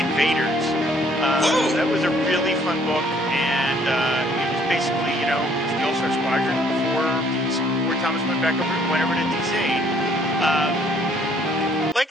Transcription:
0.04 lead electric guitar G#4
0.09 overdriven electric guitar D#3 G3 A#3 D#4, lead electric guitar G4
0.18 lead electric guitar G4
0.25 lead electric guitar G4
0.33 lead electric guitar G4
0.39 lead electric guitar G4
0.46 lead electric guitar F4
0.53 lead electric guitar F4
0.62 lead electric guitar F4
0.68 lead electric guitar F4
0.76 lead electric guitar F4
0.80 overdriven electric guitar D#3 G3 A#3 D#4, lead electric guitar D#4
0.89 lead electric guitar D#4
0.97 lead electric guitar D#4
1.04 lead electric guitar D#4
1.11 lead electric guitar D#4
1.16 overdriven electric guitar D#3 G3 A#3 D#4, lead electric guitar D#4
1.26 lead electric guitar D#4
1.32 lead electric guitar D#4
1.41 lead electric guitar D#4
1.48 lead electric guitar D#4
1.52 overdriven electric guitar D#3 G3 A#3 D#4, lead electric guitar C4
1.60 lead electric guitar C4
1.67 lead electric guitar C4
1.74 lead electric guitar C4
1.81 lead electric guitar C4
1.89 lead electric guitar C#4
1.95 lead electric guitar C#4
2.03 lead electric guitar C#4
2.12 lead electric guitar C#4
2.18 lead electric guitar C#4
2.23 overdriven electric guitar D#3 G3 A#3 D#4, lead electric guitar C#4
2.33 lead electric guitar C#4
2.41 lead electric guitar C#4
2.48 lead electric guitar C#4
2.58 overdriven electric guitar D#3 G3 A#3 D#4
2.94 overdriven electric guitar C#3 F3 A#3 F4, lead electric guitar A#4
3.04 lead electric guitar A#4
3.13 lead electric guitar A#4
3.20 lead electric guitar A#4
3.28 lead electric guitar A#4
3.35 lead electric guitar A#4
3.44 lead electric guitar A#4
3.52 lead electric guitar A#4
3.59 lead electric guitar A#4
3.65 overdriven electric guitar C#3 F3 A#3 F4, lead electric guitar G#4
3.75 lead electric guitar G#4
3.82 lead electric guitar G#4
3.91 lead electric guitar G#4
3.98 overdriven electric guitar C#3 F3 A#3, lead electric guitar G#4
4.02 overdriven electric guitar F4
4.07 lead electric guitar G#4
4.14 lead electric guitar G#4
4.23 lead electric guitar G#4
4.32 lead electric guitar G#4
4.37 overdriven electric guitar C#3 F3 A#3 F4, lead electric guitar G4
4.44 lead electric guitar G4
4.52 lead electric guitar G4
4.60 lead electric guitar G4
4.66 lead electric guitar G4
4.72 lead electric guitar F4
4.79 lead electric guitar F4
4.87 lead electric guitar F4
4.94 lead electric guitar F4
5.01 lead electric guitar F4
5.07 overdriven electric guitar C#3 F3 A#3 F4, lead electric guitar F4
5.16 lead electric guitar F4
5.23 lead electric guitar F4
5.31 lead electric guitar F4
5.37 lead electric guitar F4
5.43 overdriven electric guitar C#3 F3 A#3 F4, lead electric guitar G#4
5.51 lead electric guitar G#4
5.57 lead electric guitar G#4
5.65 lead electric guitar G#4
5.72 lead electric guitar G#4
5.77 overdriven electric guitar C3 G3 C4 E4, lead electric guitar G4
5.86 lead electric guitar G4
5.93 lead electric guitar G4
6.00 lead electric guitar G4
6.07 lead electric guitar G4
6.15 lead electric guitar G4
6.22 lead electric guitar G4
6.29 lead electric guitar G4
6.37 lead electric guitar G4
6.45 overdriven electric guitar C3, lead electric guitar G4
6.49 overdriven electric guitar G3 C4 E4, lead electric guitar E4
6.56 lead electric guitar E4
6.63 lead electric guitar E4
6.70 lead electric guitar E4
6.79 lead electric guitar E4
6.84 overdriven electric guitar C3 G3 C4 E4, lead electric guitar E4
6.94 lead electric guitar E4
7.01 lead electric guitar E4
7.08 lead electric guitar E4
7.20 overdriven electric guitar C3 G3 C4 E4
7.90 overdriven electric guitar C3 G3 C4 E4
8.25 overdriven electric guitar C3 G3 C4 E4
8.61 overdriven electric guitar F3 G#3 C4 F4, lead electric guitar A#4
8.70 lead electric guitar A#4
8.77 lead electric guitar A#4
8.86 lead electric guitar A#4
8.95 lead electric guitar A#4
9.03 lead electric guitar A#4
9.10 lead electric guitar A#4
9.17 lead electric guitar A#4
9.26 lead electric guitar A#4
9.32 overdriven electric guitar F3 G#3 C4 F4, lead electric guitar G#4
9.40 lead electric guitar G#4
9.47 lead electric guitar G#4
9.54 lead electric guitar G#4
9.62 lead electric guitar G#4
9.67 overdriven electric guitar F3 G#3 C4 F4, lead electric guitar G4
9.77 lead electric guitar G4
9.85 lead electric guitar G4
9.92 lead electric guitar G4
10.00 overdriven electric guitar F3 G#3 C4 F4, lead electric guitar G4
10.09 lead electric guitar G4
10.17 lead electric guitar G4
10.24 lead electric guitar G4
10.33 lead electric guitar G4
10.39 lead electric guitar F4
10.47 lead electric guitar F4
10.55 lead electric guitar F4
10.61 lead electric guitar F4
10.69 lead electric guitar F4
10.73 overdriven electric guitar F3 G#3 C4 F4, lead electric guitar G4
10.82 lead electric guitar G4
10.88 lead electric guitar G4
10.96 lead electric guitar G4
11.03 lead electric guitar G4
11.09 overdriven electric guitar F3 G#3 C4 F4, lead electric guitar G#4
11.17 lead electric guitar G#4
11.24 lead electric guitar G#4
11.31 lead electric guitar G#4
11.39 lead electric guitar G#4
11.44 overdriven electric guitar D#3 G3 A#3 D#4, lead electric guitar G4
11.54 lead electric guitar G4
11.61 lead electric guitar G4
11.68 lead electric guitar G4
11.74 lead electric guitar G4
11.80 lead electric guitar F4
11.87 lead electric guitar F4

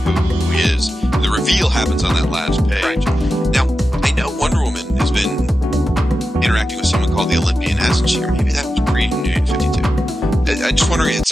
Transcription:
Already playing: ambient pad G3 E4 F#5 D6, reverse cymbal
0.05 fm bass E2, tine electric piano E3 G3 B3 D4 F#4, synth pluck G4, clap, closed hi-hat, low conga
0.16 kick, clap, closed hi-hat
0.30 synth pluck E4, cross-stick, closed hi-hat, high conga, low conga
0.41 synth pluck F#4, open hi-hat
0.54 synth pluck G4, closed hi-hat
0.64 ambient pad D3 A3 B4 F#5, synth pluck D4, kick, closed hi-hat, high conga
0.79 synth pluck A3, closed hi-hat
0.89 open hi-hat
1.03 fm bass B1, synth pluck B3, high conga
1.12 tine electric piano D3 A3 B3 C#4 F#4, kick, clap, closed hi-hat
1.27 fm bass B1, closed hi-hat
1.37 tine electric piano D3 A3 B3 C#4 F#4, synth pluck D4, open hi-hat, high conga
1.51 fm bass B1, synth pluck A3, closed hi-hat
1.61 kick, closed hi-hat
1.74 tine electric piano D3 A3 B3 C#4 F#4, synth pluck B3, closed hi-hat
1.86 fm bass D2, cross-stick, open hi-hat, high conga
2.00 fm bass A1, kick, closed hi-hat, low conga
2.10 synth pluck D4, kick, clap, closed hi-hat
2.23 synth pluck A3, cross-stick, closed hi-hat, high conga, low conga
2.34 ambient pad G3 E4 E5, open hi-hat
2.47 fm bass G1, tine electric piano E3 A3 B3 D4 G4, synth pluck D4
2.58 kick, closed hi-hat, high conga
2.72 closed hi-hat
2.82 synth pluck E4, open hi-hat
2.96 fm bass G1, synth pluck B3, high conga
3.06 tine electric piano E3 A3 B3 D4 G4, kick, clap, closed hi-hat
3.20 fm bass G1, synth pluck D4, closed hi-hat
3.30 tine electric piano E3 A3 B3 D4 G4, open hi-hat, high conga
3.45 fm bass G1, closed hi-hat
3.55 synth pluck E4, kick, closed hi-hat
3.69 synth pluck B3, closed hi-hat
3.79 fm bass B1, kick, cross-stick, open hi-hat, high conga
3.93 fm bass E1, synth pluck D4, clap, closed hi-hat, low conga
4.03 kick, clap, closed hi-hat
4.17 cross-stick, closed hi-hat, high conga, low conga
4.28 synth pluck E4, open hi-hat
4.41 fm bass D1, synth pluck B3
4.52 ambient pad A3 F#5, kick, closed hi-hat, high conga
4.66 synth pluck B3, closed hi-hat
4.76 open hi-hat
4.90 fm bass B1, high conga
5.00 tine electric piano D3 A3 B3 C#4 F#4, synth pluck D4, kick, clap, closed hi-hat
5.14 fm bass B1, synth pluck A3, closed hi-hat
5.24 tine electric piano D3 A3 B3 C#4 F#4, open hi-hat, high conga
5.38 fm bass B1, synth pluck B3, closed hi-hat
5.49 kick, closed hi-hat
5.61 tine electric piano D3 A3 B3 C#4 F#4, closed hi-hat
5.73 fm bass D2, synth pluck D4, cross-stick, open hi-hat, high conga
5.87 fm bass A1, synth pluck A3, kick, closed hi-hat, low conga
5.97 kick, clap, closed hi-hat
6.11 synth pluck B3, cross-stick, closed hi-hat, high conga, low conga
6.21 ambient pad G3 E4 D5, open hi-hat
6.34 fm bass E2, tine electric piano E3 G3 B3 D4 F#4
6.45 synth pluck E4, kick, closed hi-hat, high conga
6.59 synth pluck B3, closed hi-hat
6.69 open hi-hat
6.83 fm bass E2, synth pluck D4, high conga
6.93 tine electric piano E3 G3 B3 D4 F#4, kick, clap, closed hi-hat
7.07 fm bass E2, closed hi-hat
7.17 tine electric piano E3 G3 B3 D4 F#4, synth pluck E4, open hi-hat, high conga
7.32 fm bass E2, synth pluck B3, closed hi-hat
7.42 kick, closed hi-hat
7.56 synth pluck D4, closed hi-hat
7.66 fm bass G2, synth pluck B3, kick, cross-stick, open hi-hat, high conga
7.79 fm bass D2, tine electric piano E3 G3 B3 D4 F#4, clap, closed hi-hat, low conga
7.90 synth pluck F#4, kick, clap, closed hi-hat
8.04 synth pluck F#4, cross-stick, closed hi-hat, high conga, low conga
8.15 synth pluck B3, open hi-hat
8.28 fm bass B1, synth pluck B3
8.39 ambient pad A3 B3 B4, kick, closed hi-hat, high conga
8.53 closed hi-hat
8.63 synth pluck D4, open hi-hat
8.77 fm bass B1, synth pluck A3, high conga
8.87 tine electric piano D3 A3 B3 C#4 F#4, kick, clap, closed hi-hat
9.01 fm bass B1, synth pluck B3, closed hi-hat
9.11 tine electric piano D3 A3 B3 C#4 F#4, open hi-hat, high conga
9.25 fm bass B1, closed hi-hat
9.36 synth pluck D4, kick, closed hi-hat
9.48 tine electric piano D3 A3 B3 C#4 F#4, synth pluck A3, closed hi-hat
9.59 fm bass D2, cross-stick, open hi-hat, high conga
9.74 fm bass A1, synth pluck B3, kick, closed hi-hat, low conga
9.84 kick, clap, closed hi-hat
9.98 cross-stick, closed hi-hat, high conga, low conga
10.08 ambient pad G3 E5, synth pluck E4, open hi-hat
10.22 fm bass G1, tine electric piano E3 A3 B3 D4 G4, synth pluck B3
10.32 kick, closed hi-hat, high conga
10.46 synth pluck D4, closed hi-hat
10.57 open hi-hat
10.71 fm bass G1, high conga
10.80 tine electric piano E3 A3 B3 D4 G4, synth pluck E4, kick, clap, closed hi-hat
10.95 fm bass G1, synth pluck B3, closed hi-hat
11.05 tine electric piano E3 A3 B3 D4 G4, open hi-hat, high conga
11.19 fm bass G1, synth pluck D4, closed hi-hat

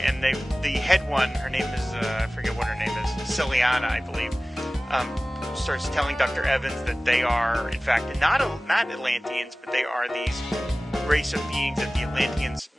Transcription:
0.08 slap bass F#1, kick, closed hi-hat
0.33 grand piano D#3 G#3 A#3, snare, closed hi-hat
0.50 slap bass G#1, grand piano D#5, kick, closed hi-hat
0.75 slap bass A#1, grand piano F#5, kick, snare, closed hi-hat
0.92 slap bass C#2, grand piano D#5, kick, closed hi-hat
1.17 grand piano F#5, snare, closed hi-hat
1.35 slap bass F#1, grand piano F5, kick, closed hi-hat
1.59 slap bass G1, grand piano F#5, snare, closed hi-hat
1.77 slap bass G#1, grand piano C3 F#3 A#3, kick, closed hi-hat
2.02 snare, closed hi-hat
2.20 slap bass A#1, kick, closed hi-hat
2.44 kick, snare, closed hi-hat
2.61 slap bass G#1, grand piano G#5, kick, closed hi-hat
2.86 slap bass A#1, grand piano A#5, snare, closed hi-hat
3.04 slap bass B1, grand piano G#5, kick, snare
3.17 snare
3.29 slap bass C2, snare
3.38 snare
3.47 slap bass C#2, grand piano C#3, kick, crash
3.72 grand piano C#4 D#4 F4 C5, cross-stick, closed hi-hat
3.89 slap bass F2, kick, closed hi-hat
4.13 grand piano C#4 D#4 F4 C5, kick, cross-stick, closed hi-hat
4.31 slap bass D#2, kick, closed hi-hat
4.56 grand piano C#4 D#4 F4 A#4, cross-stick, closed hi-hat
4.74 slap bass C2, tenor saxophone C4, kick, closed hi-hat
4.99 slap bass C#2, grand piano C#4 D#4 F4 C5, cross-stick, closed hi-hat
5.17 slap bass D2, grand piano D3, kick, closed hi-hat
5.41 grand piano D4 F#4 G#4 A#4, cross-stick, closed hi-hat
5.59 slap bass F2, kick, closed hi-hat
5.84 grand piano D4 F#4 G#4 A#4, kick, cross-stick, closed hi-hat
6.02 slap bass D2, tenor saxophone D4, kick, closed hi-hat
6.26 grand piano D4 F#4 G#4 C5, cross-stick, closed hi-hat
6.44 slap bass C#2, kick, closed hi-hat
6.69 slap bass D2, grand piano D4 F#4 G#4 C5, cross-stick, closed hi-hat
6.87 slap bass D#2, grand piano D#3, kick, closed hi-hat
7.12 grand piano D#4 F4 G4 C#5, cross-stick, closed hi-hat
7.30 slap bass C2, kick, closed hi-hat
7.54 grand piano D#4 F4 G4 C5, kick, cross-stick, closed hi-hat
7.72 slap bass C#2, kick, closed hi-hat
7.96 grand piano D#4 F4 G4 C5, cross-stick, closed hi-hat
8.14 slap bass F#1, kick, closed hi-hat
8.39 slap bass G1, grand piano D#4 F4 G4 C#5, cross-stick, closed hi-hat
8.58 grand piano G#2
8.82 grand piano F4 F#4 A#4 C5
9.24 grand piano F4 F#4 A#4 D#5
9.67 grand piano F4 F#4 A#4 D#5
10.08 grand piano F4 F#4 A#4 D#5
10.27 slap bass C#2, grand piano C#3, kick, crash
10.51 slap bass C2, grand piano F4 G#4 C5 C#5 D#5, snare, closed hi-hat
10.69 slap bass A#1, kick, closed hi-hat
10.93 slap bass C2, grand piano F4 G#4 C5 C#5 F5, kick, snare, closed hi-hat
11.11 slap bass C#2, kick, closed hi-hat
11.35 slap bass D#2, grand piano F5 C6, snare, closed hi-hat
11.53 slap bass C#2, grand piano F5 A#5, closed hi-hat
11.78 grand piano D#5 G#5, snare, closed hi-hat
11.95 slap bass D2, grand piano D3, kick, closed hi-hat
12.19 slap bass D#2, grand piano F#4 G#4 A#4 D5 F5, snare, closed hi-hat
12.37 slap bass D2, kick, closed hi-hat

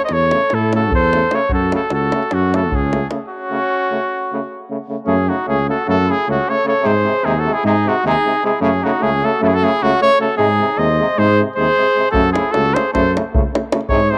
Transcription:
0.03 flugelhorn C5, cornet D#5
0.09 tuba E2, flugelhorn A4, davul high
0.13 cornet C#5
0.31 trombone C#3, euphonium A3, davul high
0.41 davul high
0.50 tuba A2, davul high
0.54 flugelhorn E4, cornet A4
0.73 trombone C#3, euphonium A3, flugelhorn F#4, cornet A4, davul high
0.91 tuba E2, flugelhorn A4, cornet C5, davul low
1.13 trombone C#3, euphonium A3, davul high
1.31 trombone C#3, euphonium A3, flugelhorn A4, cornet C#5, davul high
1.49 tuba F#2, flugelhorn F#4, davul low
1.53 cornet A4
1.71 trombone C#3, euphonium A3, flugelhorn F#4, davul high
1.75 cornet A4
1.90 tuba C#2, flugelhorn F#4, cornet A4, davul high
2.12 trombone C#3, euphonium A3, davul high
2.23 davul high
2.31 tuba F#2, flugelhorn C#4, cornet F#4, davul high
2.54 trombone C#3, euphonium A3, flugelhorn F#4, cornet A4, davul high
2.71 tuba C#2, flugelhorn C#4, cornet G#4, davul low
2.92 trombone C#3, euphonium A3, davul high
3.10 trombone C#3, euphonium A3, davul high
3.27 flugelhorn C#4, cornet F#4
3.50 trombone C#3, euphonium A3
3.91 trombone C#3, euphonium A3
4.32 trombone C#3, euphonium A3
4.70 trombone C#3, euphonium A3
4.89 trombone C#3, euphonium A3
5.05 tuba F#2, trombone C#3, euphonium A3, flugelhorn C#4, cornet G#4
5.28 trombone C#3, euphonium A3, flugelhorn D#4, cornet F#4
5.46 tuba C#2, trombone C#3, euphonium A3, flugelhorn C#4, cornet G#4
5.68 trombone C#3, euphonium A3, flugelhorn F#4, cornet A4
5.85 tuba F#2, trombone C#3, euphonium A3, flugelhorn F#4
5.89 cornet A4
6.08 trombone C#3, euphonium A3, flugelhorn E4, cornet G#4
6.27 tuba C#2, trombone C#3, euphonium A3, flugelhorn C#4, cornet F#4
6.47 trombone C#3, euphonium A3, flugelhorn A4, cornet C#5
6.64 trombone C#3, euphonium A3, flugelhorn A4, cornet C#5
6.82 tuba G#2, trombone C3, euphonium G#3, flugelhorn G#4
6.86 cornet C5
7.04 trombone C3, euphonium G#3
7.24 tuba D#2, trombone C3, euphonium G#3, flugelhorn D#4, cornet G#4
7.37 flugelhorn F#4, cornet A4
7.45 trombone C3, euphonium G#3
7.53 flugelhorn E4, cornet G#4
7.64 tuba G#2, trombone C3, euphonium G#3, flugelhorn D#4, cornet G#4
7.86 trombone C3, euphonium G#3, flugelhorn D#4, cornet F#4
8.04 tuba D#2, trombone C3, euphonium G#3, flugelhorn D#4, cornet G#4
8.24 trombone C3, euphonium G#3
8.44 trombone C3, euphonium G#3, flugelhorn E4, cornet G#4
8.61 tuba F#2, trombone C#3, euphonium A3, flugelhorn C#4, cornet G#4
8.83 trombone C#3, euphonium A3, flugelhorn D#4, cornet F#4
9.01 tuba C#2, trombone C#3, euphonium A3, flugelhorn C#4, cornet G#4
9.22 trombone C#3, euphonium A3, flugelhorn F#4, cornet A4
9.40 tuba F#2, trombone C#3, euphonium A3, flugelhorn E4 F#4, cornet A4
9.48 cornet G#4
9.52 flugelhorn F#4, cornet A4
9.62 trombone C#3, euphonium A3, flugelhorn E4, cornet G#4
9.82 tuba C#2, trombone C#3, euphonium A3, flugelhorn C#4, cornet F#4
10.01 trombone C#3, euphonium A3, flugelhorn A4, cornet C#5
10.19 trombone C#3, euphonium A3, flugelhorn F#4, cornet A4
10.37 tuba G#2, trombone C3, euphonium G#3, flugelhorn D#4, cornet G#4
10.58 trombone C3, euphonium G#3
10.78 tuba D#2, trombone C3, euphonium G#3, flugelhorn C5, cornet D#5
10.98 trombone C3, euphonium G#3
11.16 tuba G#2, trombone C3, euphonium G#3, flugelhorn G#4, cornet C5
11.39 trombone C3, euphonium G#3
11.56 tuba D#2, trombone C3, euphonium G#3, flugelhorn G#4, cornet C5
11.76 trombone C3, euphonium G#3
11.95 trombone C3, euphonium G#3
12.11 tuba F#2, trombone C#3, euphonium A3, flugelhorn F#4, cornet A4, davul low
12.24 davul high
12.33 trombone C#3, euphonium A3, flugelhorn E4, cornet G#4, davul high
12.51 tuba C#2, trombone C#3, euphonium A3, flugelhorn F#4, cornet A4, davul high
12.66 davul high
12.74 trombone C#3, euphonium A3, flugelhorn G#4, cornet C5, davul high
12.93 tuba F#2, trombone C#3, euphonium A3, flugelhorn A4, cornet C5, davul high, davul low
13.15 trombone C#3, euphonium A3, davul high
13.33 tuba C#2, trombone C#3, euphonium A3, davul low
13.54 trombone C#3, euphonium A3, davul high
13.72 trombone C#3, euphonium A3, davul high
13.81 davul high
13.89 tuba G#2, trombone C3, euphonium G#3, flugelhorn G#4, cornet C#5, davul low
14.00 davul high
14.10 trombone C3, euphonium G#3, flugelhorn G#4, cornet C5

